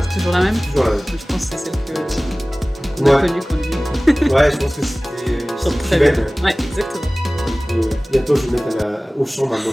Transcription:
Already playing: sub bass F2, string machine B4, violin section G#5
0.10 open hi-hat, claves, shaker
0.19 snare, open hi-hat
0.32 tine electric piano F4 G#4 B4 C#5, closed hi-hat, shaker
0.41 kick, snare, shaker
0.54 snare, closed hi-hat, shaker
0.63 sub bass G#1, open hi-hat, claves
0.76 sub bass F2, snare, closed hi-hat, shaker
0.85 sub bass F#1, string machine B4, violin section C#5, kick, closed hi-hat, crash, shaker
0.99 closed hi-hat, shaker
1.07 sub bass F#1, snare, open hi-hat, claves
1.21 closed hi-hat, shaker
1.29 kick, snare, shaker
1.43 kick, shaker
1.51 tine electric piano E4 F#4 A4 C#5, violin section E5, open hi-hat
1.65 shaker
1.74 kick, closed hi-hat, shaker
1.87 open hi-hat, shaker
1.96 tine electric piano E4 F#4 A4 C#5, open hi-hat
2.09 sub bass F#1, closed hi-hat, shaker
2.18 kick, snare, shaker
2.31 snare, closed hi-hat, shaker
2.40 open hi-hat
2.53 violin section E5, closed hi-hat, shaker
2.62 sub bass F#1, kick, closed hi-hat, shaker
2.75 closed hi-hat, shaker
2.84 sub bass F#1, snare, open hi-hat
2.97 closed hi-hat, shaker
3.06 kick, snare, shaker
3.19 violin section C#5, kick, shaker
3.28 tine electric piano E4 F#4 A4 C#5, open hi-hat
3.41 violin section B4, shaker
3.50 sub bass B1, kick, closed hi-hat, shaker
3.63 open hi-hat, claves, shaker
3.72 tine electric piano E4 F#4 A4 C#5, snare, open hi-hat
3.85 tine electric piano E4 F#4 A4 C#5, closed hi-hat, shaker
3.94 kick, snare, shaker
4.07 sub bass B1, closed hi-hat, shaker
4.16 sub bass C#2, tine electric piano F4 G#4 B4 C#5, open hi-hat, claves
4.29 sub bass F2, closed hi-hat, shaker
4.38 sub bass C#2, violin section F5, kick, closed hi-hat, shaker
4.52 closed hi-hat, shaker
4.60 sub bass C#2, snare, open hi-hat, claves
4.74 closed hi-hat, shaker
4.82 kick, snare, shaker
4.96 kick, shaker
5.04 tine electric piano F4 G#4 B4 C#5, violin section G#5, open hi-hat
5.18 shaker
5.27 kick, closed hi-hat, shaker
5.40 open hi-hat, shaker
5.49 tine electric piano F4 G#4 B4 C#5, open hi-hat
5.62 sub bass C#2, closed hi-hat, shaker
5.71 kick, snare, shaker
5.84 snare, closed hi-hat, shaker
5.93 open hi-hat
6.06 violin section G#5, closed hi-hat, shaker
6.15 sub bass C#2, kick, closed hi-hat, shaker
6.28 closed hi-hat, shaker
6.37 sub bass C#2, snare, open hi-hat
6.50 closed hi-hat, shaker
6.59 kick, snare, shaker
6.72 violin section B5, kick, shaker
6.81 tine electric piano F4 G#4 B4 C#5, open hi-hat
6.94 violin section B5, shaker
7.03 sub bass F2, kick, closed hi-hat, shaker
7.16 open hi-hat, claves, shaker
7.25 tine electric piano F4 G#4 B4 C#5, snare, open hi-hat
7.38 sub bass C#2, tine electric piano F4 G#4 B4 C#5, closed hi-hat, shaker
7.47 kick, snare, shaker
7.60 closed hi-hat, shaker
7.69 sub bass F2, tine electric piano F4 G#4 B4 C#5, open hi-hat, claves
7.82 sub bass G#1, closed hi-hat, shaker
7.91 sub bass F#1, violin section C#5, kick, closed hi-hat, shaker
8.05 closed hi-hat, shaker
8.13 sub bass F#1, snare, open hi-hat, claves
8.27 closed hi-hat, shaker
8.36 kick, snare, shaker
8.49 kick, shaker
8.57 tine electric piano E4 F#4 A4 C#5, violin section E5, open hi-hat
8.71 shaker

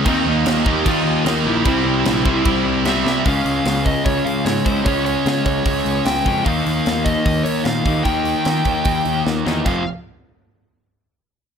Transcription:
0.05 picked electric bass D#2, overdriven electric guitar D#3 A#3 D#4, distorted electric guitar D#3 G3 A#3 D#4, lead electric guitar C4, kick, crash
0.26 picked electric bass D#2, lead electric guitar A#3
0.46 picked electric bass D#2, snare, crash
0.66 picked electric bass D#2, overdriven electric guitar D#3 A#3 D#4, lead electric guitar G4, kick
0.85 picked electric bass D#2, distorted electric guitar D#3 G3 A#3 D#4, lead electric guitar F4, kick, crash
1.05 picked electric bass D#2
1.25 picked electric bass D#2, overdriven electric guitar D#3 A#3 D#4, snare, crash
1.45 picked electric bass A#1, lead electric guitar E4
1.65 picked electric bass C2, distorted electric guitar C3 G3 C4 E4, overdriven electric guitar C3 G3 C4, kick, crash
1.85 picked electric bass C2
2.05 picked electric bass A#1, snare, crash
2.25 picked electric bass C2, overdriven electric guitar C3 G3 C4, kick
2.44 picked electric bass C2, distorted electric guitar C3 G3 C4 E4, kick, crash
2.65 picked electric bass C2
2.85 picked electric bass C2, overdriven electric guitar C3 G3 C4, lead electric guitar E5, snare, crash
3.06 picked electric bass C2, snare
3.24 picked electric bass C#2, overdriven electric guitar C#3 G#3 C#4, lead electric guitar F5, kick, open hi-hat
3.45 picked electric bass C#2, open hi-hat
3.66 picked electric bass C#2, snare, open hi-hat
3.86 lead electric guitar D#5, kick, open hi-hat
4.05 picked electric bass C#2, lead electric guitar C#5, kick, open hi-hat
4.25 picked electric bass C#3, lead electric guitar F5, open hi-hat
4.45 picked electric bass G#2, lead electric guitar C#5, snare, open hi-hat
4.65 picked electric bass C#2, overdriven electric guitar C#3 G#3 C#4, lead electric guitar C5, kick, open hi-hat
4.85 picked electric bass C#2, overdriven electric guitar C#3 G#3 C#4, lead electric guitar C#5, kick, open hi-hat
5.06 lead electric guitar C#5, open hi-hat
5.26 picked electric bass C#3, snare, open hi-hat
5.45 picked electric bass C#2, lead electric guitar C#5, kick, open hi-hat
5.65 picked electric bass C#2, kick, open hi-hat
5.86 picked electric bass C#2, open hi-hat
6.05 picked electric bass C#2, lead electric guitar G5, snare, open hi-hat
6.25 picked electric bass F2, overdriven electric guitar C#3 G#3 C#4, kick, open hi-hat
6.45 picked electric bass D#2, overdriven electric guitar D#3 A#3 D#4, lead electric guitar F5, kick, open hi-hat
6.66 picked electric bass D#2, open hi-hat
6.86 picked electric bass D#2, snare, open hi-hat
7.05 lead electric guitar D#5, kick, open hi-hat
7.26 picked electric bass D#2, kick, open hi-hat
7.44 picked electric bass D#3, lead electric guitar C#5, open hi-hat
7.64 picked electric bass A#2, lead electric guitar F5, snare, open hi-hat
7.85 picked electric bass D#2, overdriven electric guitar D#3 A#3 D#4, kick, open hi-hat
8.04 picked electric bass D#2, overdriven electric guitar D#3 A#3 D#4, lead electric guitar G5, kick, open hi-hat
8.25 open hi-hat
8.45 picked electric bass D#3, snare, open hi-hat
8.65 picked electric bass D#2, kick, open hi-hat
8.85 picked electric bass D#2, kick, open hi-hat
9.05 picked electric bass D#2, open hi-hat
9.27 picked electric bass D#2, snare
9.45 picked electric bass E2, overdriven electric guitar D#3 A#3 D#4, snare
9.65 picked electric bass F1, overdriven electric guitar F2 C3 F3, lead electric guitar F5, kick, crash

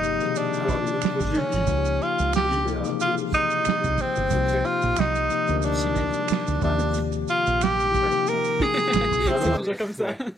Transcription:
Already playing: fingered electric bass G1, tine electric piano C3 F3 A#3 D#4 G4, tenor saxophone D#4
0.01 tine electric piano C3 F3 A#3 D#4 G4, closed hi-hat, maracas
0.20 tine electric piano B2 D#3 F3 A#3 G#4, snare, closed hi-hat, maracas
0.26 tine electric piano C3
0.36 tenor saxophone D4, closed hi-hat, maracas
0.53 closed hi-hat, maracas
0.69 kick, closed hi-hat, maracas
0.87 closed hi-hat, maracas
1.02 finger snap, muted fingered electric bass stroke, snare, maracas
1.06 finger snap
1.19 fingered electric bass G#1, kick, closed hi-hat, maracas
1.34 tenor saxophone C#4, snare, open hi-hat, maracas
1.52 fingered electric bass G#1, closed hi-hat, maracas
1.67 fingered electric bass C#2, tine electric piano C#3 F3 A#3 D#4 F#4, kick, closed hi-hat, maracas
1.76 tine electric piano G4
1.85 closed hi-hat, maracas
2.02 tenor saxophone F4, closed hi-hat
2.19 fingered electric bass C#2, closed hi-hat, maracas
2.33 tenor saxophone G4, finger snap, snare, maracas
2.38 finger snap
2.52 closed hi-hat, maracas
2.65 tine electric piano C3 F3 A#3 D#4 G4, closed hi-hat, maracas
2.84 tine electric piano C3 E3 A#3 D#4 G#4, closed hi-hat, maracas
2.88 tine electric piano F3, snare
3.00 tenor saxophone F4, closed hi-hat, maracas
3.18 closed hi-hat, maracas
3.33 tenor saxophone D#4, kick, closed hi-hat, maracas
3.50 closed hi-hat, maracas
3.65 finger snap, muted fingered electric bass stroke, snare, maracas
3.70 finger snap
3.83 fingered electric bass C2, kick, closed hi-hat, maracas
3.98 tenor saxophone C4, kick, snare, closed hi-hat, maracas
4.15 fingered electric bass G1, closed hi-hat, maracas
4.30 fingered electric bass C2, tine electric piano C3 F3 A#3 D#4 F#4, kick, closed hi-hat, maracas
4.41 tine electric piano G4
4.48 closed hi-hat, maracas
4.65 tenor saxophone F4, closed hi-hat
4.82 fingered electric bass A#1, closed hi-hat, maracas
4.97 fingered electric bass C2, tenor saxophone D#4, finger snap, snare, maracas
5.01 finger snap
5.15 closed hi-hat, maracas
5.29 tine electric piano C3 F3 A#3 D#4 G4, closed hi-hat, maracas
5.47 fingered electric bass D2, tine electric piano C3 F3 A#3 D4 A#4, closed hi-hat, maracas
5.56 tine electric piano D4, tenor saxophone D#4
5.62 tenor saxophone D4, closed hi-hat, maracas
5.80 closed hi-hat, maracas
5.96 kick, closed hi-hat, maracas
6.13 closed hi-hat, maracas
6.28 finger snap, muted fingered electric bass stroke, snare, maracas
6.33 finger snap
6.46 fingered electric bass D2, closed hi-hat, maracas
6.61 fingered electric bass D#2, tine electric piano C3 D#3 F3 A#3 G4, tenor saxophone D4, kick, snare, closed hi-hat, maracas
6.79 closed hi-hat, maracas
6.94 closed hi-hat, maracas
7.12 closed hi-hat, maracas
7.28 tenor saxophone F4, closed hi-hat, maracas
7.46 fingered electric bass A#1, closed hi-hat, maracas
7.61 tenor saxophone G4, finger snap, snare, maracas
7.65 finger snap
7.80 closed hi-hat, maracas
7.93 tine electric piano C3 F3 A#3 D#4 G4, kick, closed hi-hat, maracas
8.11 tine electric piano C3 F3 A#3 D#4 G5, closed hi-hat, maracas
8.15 snare
8.27 tenor saxophone A#4, closed hi-hat, maracas
8.44 closed hi-hat, maracas
8.60 tenor saxophone G#4, kick, closed hi-hat
8.78 closed hi-hat, maracas
8.92 fingered electric bass A1, tine electric piano C#3 F#3 B3 E4 G#4, finger snap, snare, maracas
8.97 finger snap
9.10 fingered electric bass B1, kick, closed hi-hat, maracas
9.26 tenor saxophone C4, kick, snare, closed hi-hat, maracas
9.44 fingered electric bass D#2, closed hi-hat, maracas

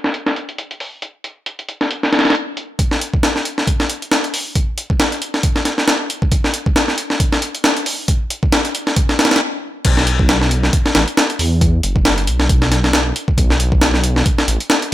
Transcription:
0.04 snare
0.14 closed hi-hat
0.26 snare
0.36 closed hi-hat
0.49 closed hi-hat
0.58 closed hi-hat
0.71 closed hi-hat
0.80 open hi-hat
1.02 closed hi-hat
1.24 closed hi-hat
1.46 closed hi-hat
1.59 closed hi-hat
1.69 closed hi-hat
1.81 snare
1.91 closed hi-hat
2.03 snare
2.13 snare, closed hi-hat
2.19 snare, closed hi-hat
2.25 snare, closed hi-hat
2.30 snare, closed hi-hat
2.35 closed hi-hat
2.57 closed hi-hat
2.79 kick, closed hi-hat
2.91 snare
3.01 closed hi-hat
3.14 kick
3.23 snare, closed hi-hat
3.36 snare
3.45 closed hi-hat
3.58 snare
3.67 kick, closed hi-hat
3.80 snare
3.90 closed hi-hat
4.02 closed hi-hat
4.12 snare, closed hi-hat
4.24 closed hi-hat
4.34 open hi-hat
4.55 kick, closed hi-hat
4.78 closed hi-hat
4.90 kick
5.00 snare, closed hi-hat
5.12 closed hi-hat
5.22 closed hi-hat
5.34 snare
5.43 kick, closed hi-hat
5.56 snare
5.65 snare, closed hi-hat
5.78 snare
5.88 snare, closed hi-hat
6.10 closed hi-hat
6.22 kick
6.32 kick, closed hi-hat
6.44 snare
6.54 closed hi-hat
6.66 kick
6.76 snare, closed hi-hat
6.88 snare
6.98 closed hi-hat
7.10 snare
7.20 kick, closed hi-hat
7.32 snare
7.42 closed hi-hat
7.55 closed hi-hat
7.64 snare, closed hi-hat
7.77 closed hi-hat
7.86 open hi-hat
8.08 kick, closed hi-hat
8.30 closed hi-hat
8.43 kick
8.52 snare, closed hi-hat
8.65 closed hi-hat
8.75 closed hi-hat
8.87 snare
8.96 kick, closed hi-hat
9.09 snare
9.19 snare, closed hi-hat
9.25 snare, closed hi-hat
9.31 snare, closed hi-hat
9.36 snare, closed hi-hat
9.85 detuned saw bass B1, kick, closed hi-hat, crash
9.97 snare
10.07 closed hi-hat
10.19 kick
10.29 snare, closed hi-hat
10.41 snare
10.51 closed hi-hat
10.63 snare
10.73 kick, closed hi-hat
10.86 snare
10.95 detuned saw bass A1, snare, closed hi-hat
11.08 closed hi-hat
11.17 snare, closed hi-hat
11.30 closed hi-hat
11.39 detuned saw bass E2, open hi-hat
11.61 kick, closed hi-hat
11.83 detuned saw bass F#1, closed hi-hat
11.96 kick
12.05 snare, closed hi-hat
12.18 closed hi-hat
12.27 detuned saw bass B1, closed hi-hat
12.40 snare
12.49 kick, closed hi-hat
12.62 snare
12.72 snare, closed hi-hat
12.84 snare
12.93 snare, closed hi-hat
13.16 closed hi-hat
13.28 kick
13.38 detuned saw bass B1, kick, closed hi-hat
13.50 snare
13.60 closed hi-hat
13.72 kick
13.81 snare, closed hi-hat
13.94 snare
14.04 closed hi-hat
14.16 snare
14.26 kick, closed hi-hat
14.38 snare
14.48 detuned saw bass A1, closed hi-hat
14.60 closed hi-hat
14.70 snare, closed hi-hat
14.82 closed hi-hat

